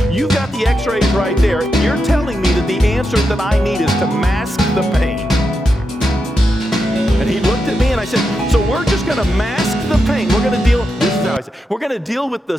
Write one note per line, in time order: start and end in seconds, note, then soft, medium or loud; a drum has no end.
0.00 0.12 D#2 loud
0.00 0.29 G#2 medium
0.00 0.29 B4 loud
0.17 muted upright bass stroke medium
0.17 closed hi-hat medium
0.30 0.48 F#2 medium
0.30 0.65 F#2 loud
0.30 snare loud
0.30 closed hi-hat medium
0.53 0.65 B5 loud
0.53 muted upright bass stroke medium
0.53 closed hi-hat medium
0.65 0.86 E2 medium
0.65 1.35 E2 medium
0.65 0.87 B2 medium
0.65 0.78 G5 loud
0.65 kick loud
0.65 closed hi-hat medium
0.78 0.90 D5 medium
0.88 0.99 G#1 medium
0.88 1.00 E2 medium
0.88 1.00 B2 medium
0.88 1.02 B4 loud
0.88 closed hi-hat medium
1.01 1.19 B1 medium
1.01 1.22 E2 medium
1.01 1.22 C#3 medium
1.01 1.36 E3 medium
1.01 1.36 G#3 medium
1.01 1.36 B3 medium
1.01 1.36 E4 medium
1.01 1.15 E5 loud
1.01 snare loud
1.01 closed hi-hat medium
1.15 1.26 D5 loud
1.24 1.36 E2 medium
1.24 1.36 C#3 medium
1.24 1.38 G4 medium
1.24 closed hi-hat medium
1.37 1.55 G#1 loud
1.37 1.58 E2 medium
1.37 2.06 B2 medium
1.37 1.58 B2 medium
1.37 1.49 E4 medium
1.37 kick loud
1.37 snare soft
1.37 closed hi-hat medium
1.49 1.61 B4 loud
1.60 1.71 E2 medium
1.60 1.72 B2 medium
1.60 1.73 G4 loud
1.60 closed hi-hat medium
1.73 1.91 C#2 medium
1.73 1.93 E2 medium
1.73 1.94 C#3 loud
1.73 1.95 E3 loud
1.73 1.95 G#3 loud
1.73 1.95 B3 loud
1.73 1.84 D4 medium
1.73 1.95 E4 loud
1.73 snare loud
1.73 closed hi-hat medium
1.95 2.07 E2 medium
1.95 2.07 C#3 medium
1.95 2.09 B3 medium
1.95 2.08 E4 loud
1.95 2.08 E4 medium
1.95 muted upright bass stroke medium
1.95 closed hi-hat medium
2.08 2.29 E2 medium
2.08 2.78 E2 medium
2.08 2.29 B2 medium
2.08 2.21 D4 medium
2.08 kick loud
2.08 closed hi-hat medium
2.21 3.24 E4 loud
2.31 2.41 G#1 loud
2.31 2.43 E2 medium
2.31 2.43 B2 medium
2.31 closed hi-hat medium
2.44 2.62 B1 loud
2.44 2.65 E2 medium
2.44 2.65 C#3 medium
2.44 2.66 E3 medium
2.44 2.67 G#3 medium
2.44 2.67 B3 loud
2.44 2.67 E4 loud
2.44 snare loud
2.44 closed hi-hat medium
2.67 2.78 E2 medium
2.67 2.79 C#3 medium
2.67 2.81 B3 soft
2.67 2.80 E4 medium
2.67 muted upright bass stroke medium
2.67 closed hi-hat medium
2.79 2.98 G#1 medium
2.79 3.00 E2 medium
2.79 3.15 G#2 loud
2.79 3.01 B2 medium
2.79 kick loud
2.79 closed hi-hat medium
3.02 3.14 E2 medium
3.02 3.14 B2 medium
3.02 closed hi-hat medium
3.15 3.33 C#2 medium
3.15 3.36 E2 medium
3.15 3.51 A2 loud
3.15 3.36 C#3 loud
3.15 snare loud
3.15 closed hi-hat medium
3.38 3.50 E2 medium
3.38 3.50 C#3 medium
3.38 closed hi-hat medium
3.51 3.72 B2 loud
3.51 4.20 B2 loud
3.51 3.72 F#3 medium
3.51 3.74 C#5 loud
3.51 kick loud
3.51 closed hi-hat medium
3.74 3.84 D#2 loud
3.74 3.86 B2 medium
3.74 3.86 F#3 loud
3.74 3.86 F#5 loud
3.74 closed hi-hat medium
3.86 4.05 F#2 medium
3.86 4.08 B2 medium
3.86 4.09 D#3 medium
3.86 4.08 G#3 loud
3.86 4.09 A3 medium
3.86 4.10 B3 loud
3.86 4.09 F#4 loud
3.86 4.11 G#5 loud
3.86 snare loud
3.86 closed hi-hat medium
4.10 4.21 B2 medium
4.10 4.22 G#3 medium
4.10 4.23 B3 medium
4.10 4.22 F#4 medium
4.10 4.57 B5 medium
4.10 muted upright bass stroke medium
4.10 closed hi-hat medium
4.23 4.40 D#2 medium
4.23 4.92 F#2 loud
4.23 4.44 B2 medium
4.23 4.44 F#3 medium
4.23 kick loud
4.23 closed hi-hat medium
4.46 4.57 B2 medium
4.46 4.58 F#3 medium
4.46 muted upright bass stroke medium
4.46 closed hi-hat medium
4.58 4.76 D#2 medium
4.58 4.79 B2 medium
4.58 4.81 D#3 loud
4.58 4.79 G#3 loud
4.58 4.81 A3 loud
4.58 4.81 B3 loud
4.58 4.81 F#4 loud
4.58 4.81 G#5 medium
4.58 snare loud
4.58 closed hi-hat medium
4.81 4.93 B2 medium
4.81 4.93 G#3 medium
4.81 4.95 B3 soft
4.81 4.94 F#4 medium
4.81 4.93 C#5 medium
4.81 closed hi-hat medium
4.93 5.15 E2 medium
4.93 5.63 E2 medium
4.93 5.15 B2 loud
4.93 5.63 E5 loud
4.93 kick loud
4.93 closed hi-hat medium
5.17 5.27 G#1 medium
5.17 5.29 E2 medium
5.17 5.29 B2 loud
5.17 closed hi-hat medium
5.30 5.48 B1 loud
5.30 5.51 E2 medium
5.30 5.51 C#3 medium
5.30 5.52 E3 medium
5.30 5.52 G#3 medium
5.30 5.53 B3 medium
5.30 5.52 E4 medium
5.30 snare loud
5.30 closed hi-hat medium
5.53 5.64 E2 medium
5.53 5.64 C#3 medium
5.53 5.66 B3 soft
5.53 5.65 E4 medium
5.53 muted upright bass stroke medium
5.53 closed hi-hat medium
5.65 5.83 G#1 medium
5.65 5.86 E2 medium
5.65 5.86 B2 medium
5.65 6.34 B2 loud
5.65 kick loud
5.65 snare soft
5.65 closed hi-hat medium
5.88 6.00 E2 medium
5.88 6.00 B2 medium
5.88 muted upright bass stroke medium
5.88 closed hi-hat medium
6.00 6.19 C#2 medium
6.00 6.22 E2 medium
6.00 6.22 C#3 medium
6.00 6.23 E3 loud
6.00 6.23 G#3 loud
6.00 6.24 B3 loud
6.00 6.23 E4 loud
6.00 snare loud
6.00 closed hi-hat medium
6.24 6.35 E2 medium
6.24 6.36 C#3 medium
6.24 6.37 B3 soft
6.24 6.36 E4 medium
6.24 closed hi-hat medium
6.36 6.56 A1 medium
6.36 6.70 A2 medium
6.36 7.06 A2 medium
6.36 6.70 E3 loud
6.36 kick loud
6.36 snare soft
6.36 crash loud
6.60 snare soft
6.60 ride medium
6.72 6.92 A1 medium
6.72 6.93 A2 medium
6.72 6.94 E3 medium
6.72 6.93 F#3 medium
6.72 6.95 A3 medium
6.72 6.95 C#4 medium
6.72 6.93 E4 medium
6.72 6.95 E5 medium
6.72 snare loud
6.72 ride medium
6.95 7.06 E2 medium
6.95 7.07 A2 medium
6.95 7.07 F#3 medium
6.95 7.08 C#4 soft
6.95 7.07 E4 medium
6.95 7.08 C#5 medium
6.95 ride medium
7.08 7.28 E2 loud
7.08 7.77 E2 medium
7.08 7.41 A2 medium
7.08 7.41 G3 medium
7.08 7.31 B4 medium
7.08 kick loud
7.08 snare soft
7.08 ride medium
7.31 7.43 E5 medium
7.31 muted upright bass stroke medium
7.31 ride medium
7.43 7.63 F#2 loud
7.43 7.64 A2 medium
7.43 7.66 E3 loud
7.43 7.65 F#3 medium
7.43 7.66 A3 loud
7.43 7.66 C#4 loud
7.43 7.65 E4 loud
7.43 7.81 F#5 medium
7.43 kick medium
7.43 snare loud
7.43 ride medium
7.67 7.78 D#2 medium
7.67 7.78 A2 medium
7.67 7.79 F#3 medium
7.67 7.80 C#4 soft
7.67 7.79 E4 medium
7.67 ride medium
7.80 7.99 E1 loud
7.80 8.13 E2 medium
7.80 8.49 E2 medium
7.80 8.13 B2 medium
7.80 8.37 G#5 medium
7.80 kick loud
7.80 snare soft
7.80 ride medium
8.03 ride medium
8.15 8.35 E1 loud
8.15 8.36 E2 medium
8.15 8.36 C#3 medium
8.15 8.38 E3 medium
8.15 8.38 G#3 loud
8.15 8.38 B3 medium
8.15 8.37 E4 medium
8.15 snare loud
8.15 ride medium
8.38 8.49 B1 loud
8.38 8.50 E2 medium
8.38 8.50 C#3 medium
8.38 8.51 B3 soft
8.38 8.51 E4 medium
8.38 8.74 G#5 medium
8.38 ride medium
8.51 8.71 B1 medium
8.51 8.84 E2 medium
8.51 8.86 G#2 loud
8.51 8.84 D3 medium
8.51 kick loud
8.51 snare soft
8.51 ride medium
8.75 ride medium
8.86 9.07 E2 medium
8.86 9.21 A2 medium
8.86 9.08 C#3 loud
8.86 kick medium
8.86 snare loud
8.86 ride medium
9.09 9.20 A#1 medium
9.09 9.21 E2 medium
9.09 9.21 C#3 medium
9.09 snare soft
9.09 ride medium
9.22 9.42 B1 medium
9.22 9.56 B2 medium
9.22 9.92 B2 medium
9.22 9.56 F#3 loud
9.22 kick loud
9.22 snare soft
9.22 ride medium
9.45 muted upright bass stroke medium
9.45 ride medium
9.58 9.78 B1 loud
9.58 9.79 B2 medium
9.58 9.80 D#3 medium
9.58 9.79 G#3 medium
9.58 9.80 A3 medium
9.58 9.81 B3 medium
9.58 9.80 F#4 loud
9.58 snare loud
9.58 ride medium
9.81 9.92 F#2 loud
9.81 9.93 B2 medium
9.81 9.93 G#3 medium
9.81 9.94 B3 soft
9.81 9.93 F#4 medium
9.81 ride medium
9.93 10.62 F#2 loud
9.93 10.14 F#2 medium
9.93 10.27 B2 medium
9.93 10.27 A3 loud
9.93 kick loud
9.93 ride medium
10.17 muted upright bass stroke medium
10.17 ride medium
10.29 10.50 B2 medium
10.29 10.64 D#3 loud
10.29 10.50 G#3 loud
10.29 10.64 A3 loud
10.29 10.64 B3 loud
10.29 10.65 F#4 loud
10.29 kick medium
10.29 snare loud
10.29 ride medium
10.52 10.63 G#2 medium
10.52 10.64 B2 medium
10.52 10.64 G#3 medium
10.52 ride medium
10.65 10.85 B1 medium
10.65 11.34 B2 medium
10.65 10.98 B2 medium
10.65 10.99 F#3 loud
10.65 kick loud
10.65 snare soft
10.65 ride medium
10.88 ride medium
11.00 11.21 B1 loud
11.00 11.22 B2 medium
11.00 11.23 D#3 medium
11.00 11.22 G#3 medium
11.00 11.23 A3 medium
11.00 11.23 B3 loud
11.00 11.22 F#4 loud
11.00 11.23 D5 loud
11.00 snare loud
11.00 ride medium
11.23 11.35 F#2 loud
11.23 11.35 B2 medium
11.23 11.35 G#3 medium
11.23 11.36 B3 medium
11.23 11.36 F#4 medium
11.23 11.36 C#5 medium
11.23 ride medium